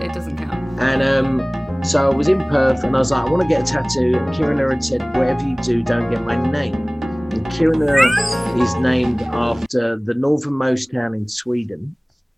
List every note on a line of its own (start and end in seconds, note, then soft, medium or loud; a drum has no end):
0.00 0.47 D#2 loud
0.00 0.35 C#5 medium
0.09 high conga soft
0.09 low agogo loud
0.24 high conga soft
0.38 high conga medium
0.38 low timbale medium
0.38 low agogo medium
0.51 0.93 A#1 loud
0.51 0.93 F3 medium
0.51 0.93 F#3 medium
0.51 0.94 C#4 medium
0.51 low agogo loud
0.67 high conga soft
0.81 1.08 D#5 medium
0.81 high conga soft
0.96 1.63 A#1 loud
0.96 high conga soft
0.96 low timbale medium
0.96 low agogo loud
1.10 1.37 C#5 medium
1.24 high conga soft
1.24 low agogo loud
1.39 1.66 D#5 medium
1.39 high conga soft
1.53 high conga medium
1.53 low timbale medium
1.53 low agogo loud
1.67 2.08 F2 loud
1.67 1.87 C#3 medium
1.67 1.87 G#3 medium
1.67 1.88 C4 medium
1.67 high conga soft
1.82 high conga soft
1.82 low conga medium
1.82 low agogo loud
1.97 2.24 F5 loud
1.97 high conga soft
2.11 2.78 D#2 loud
2.11 high conga medium
2.11 low timbale medium
2.11 low agogo medium
2.25 2.52 D#5 medium
2.25 high conga soft
2.25 low agogo medium
2.40 high conga soft
2.40 low agogo loud
2.54 2.81 F#5 medium
2.54 high conga soft
2.69 high conga medium
2.69 low timbale medium
2.69 low agogo medium
2.82 3.24 A#1 loud
2.82 3.24 F3 medium
2.82 3.24 F#3 medium
2.82 3.25 C#4 medium
2.82 high conga medium
2.82 low agogo loud
2.98 high conga medium
3.12 3.39 A#5 loud
3.26 3.94 A#1 medium
3.26 low conga medium
3.26 low timbale medium
3.26 low agogo loud
3.41 3.68 G#5 medium
3.41 low conga medium
3.55 3.75 C#3 medium
3.55 3.75 G#3 medium
3.55 3.75 C4 medium
3.55 high conga soft
3.55 low agogo loud
3.70 3.97 A#5 medium
3.70 high conga soft
3.84 high conga medium
3.84 low timbale medium
3.84 low agogo medium
3.99 4.39 F2 medium
3.99 high conga soft
4.13 4.26 C#3 soft
4.13 4.26 G#3 soft
4.13 4.27 C4 medium
4.13 4.28 C#4 medium
4.13 4.28 G#4 medium
4.13 4.28 A#4 medium
4.13 4.27 C#5 medium
4.13 high conga soft
4.13 low conga medium
4.13 low agogo loud
4.27 4.42 D#4 medium
4.27 4.42 D#5 medium
4.27 high conga soft
4.27 low conga medium
4.42 5.09 D#2 loud
4.42 4.56 F4 medium
4.42 4.56 A#4 medium
4.42 4.56 C#5 medium
4.42 4.56 F5 medium
4.42 high conga medium
4.42 low timbale medium
4.42 low agogo medium
4.57 high conga soft
4.57 low agogo medium
4.71 high conga soft
4.71 low agogo loud
4.86 high conga soft
5.00 5.14 F4 medium
5.00 5.14 F5 medium
5.00 high conga medium
5.00 low timbale medium
5.00 low agogo medium
5.14 5.55 A#1 loud
5.14 5.33 F3 medium
5.14 5.34 F#3 medium
5.14 5.34 C#4 medium
5.14 5.29 F#4 medium
5.14 5.29 C#5 medium
5.14 5.29 D#5 medium
5.14 5.29 F#5 loud
5.14 low agogo loud
5.29 5.38 G#4 medium
5.29 5.38 G#5 medium
5.29 high conga soft
5.44 high conga soft
5.58 6.25 A#1 loud
5.58 high conga soft
5.58 low timbale medium
5.58 low agogo loud
5.72 high conga medium
5.86 6.01 D#4 medium
5.86 6.00 D#5 medium
5.86 high conga soft
5.86 low agogo medium
6.01 6.28 F4 medium
6.01 6.28 A#4 medium
6.01 6.28 C#5 medium
6.01 6.28 F5 medium
6.01 high conga soft
6.16 high conga medium
6.16 low timbale medium
6.16 low agogo medium
6.29 6.70 F2 medium
6.29 6.98 C#3 medium
6.29 6.98 G#3 medium
6.29 6.99 C4 medium
6.29 6.44 G#4 medium
6.29 6.44 C#5 medium
6.29 6.44 F5 medium
6.29 6.44 G#5 loud
6.29 high conga soft
6.44 high conga soft
6.44 low conga medium
6.44 low agogo loud
6.59 high conga soft
6.73 7.40 D#2 loud
6.73 high conga medium
6.73 low timbale medium
6.73 low agogo medium
6.88 high conga soft
6.88 low agogo medium
7.02 7.43 F3 medium
7.02 7.44 F#3 medium
7.02 7.44 C#4 medium
7.02 high conga soft
7.02 high timbale medium
7.02 low agogo loud
7.17 high conga soft
7.31 high conga loud
7.31 low agogo medium
7.45 7.86 A#1 medium
7.45 7.58 F3 soft
7.45 7.58 F#3 soft
7.45 7.58 C#4 medium
7.45 low timbale medium
7.45 low agogo loud
7.59 high conga soft
7.59 low timbale medium
7.74 high conga soft
7.74 low timbale medium
7.88 8.55 A#1 medium
7.88 high conga soft
7.88 low timbale medium
7.88 low agogo loud
8.03 low timbale medium
8.17 8.32 G#4 medium
8.17 8.31 C#5 medium
8.17 8.31 F5 medium
8.17 8.31 G#5 medium
8.17 cowbell loud
8.17 high conga soft
8.17 low agogo loud
8.17 long guiro medium
8.31 8.73 C#3 medium
8.31 8.73 G#3 medium
8.31 8.73 C4 medium
8.31 8.59 A#4 medium
8.31 8.59 C#5 medium
8.31 8.59 F5 medium
8.31 8.59 A#5 medium
8.31 high conga soft
8.46 cowbell medium
8.46 high conga medium
8.46 low timbale medium
8.46 low agogo medium
8.46 short guiro medium
8.60 9.01 F2 loud
8.60 8.75 C#5 medium
8.60 8.75 G#5 medium
8.60 8.75 A#5 medium
8.60 8.74 C#6 loud
8.60 short guiro medium
8.74 cowbell loud
8.74 high conga soft
8.74 low conga medium
8.74 low agogo loud
8.74 long guiro medium
8.90 high conga soft
8.90 low conga medium
9.04 9.66 D#2 loud
9.04 cowbell medium
9.04 high conga medium
9.04 low timbale medium
9.04 low agogo medium
9.04 short guiro medium
9.18 cowbell medium
9.18 high conga soft
9.18 low agogo medium
9.18 short guiro medium
9.32 9.52 F3 medium
9.32 9.52 F#3 medium
9.32 9.52 C#4 medium
9.32 cowbell loud
9.32 high conga soft
9.32 low agogo loud
9.32 long guiro medium
9.48 high conga soft
9.62 cowbell medium
9.62 high conga medium
9.62 low timbale medium
9.62 low agogo medium
9.62 short guiro medium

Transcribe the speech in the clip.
It doesn't count. And um, so I was in Perth and I was like, I want to get a tattoo. And Kiruna had said, whatever you do, don't get my name. And Kiruna is named after the northernmost town in Sweden,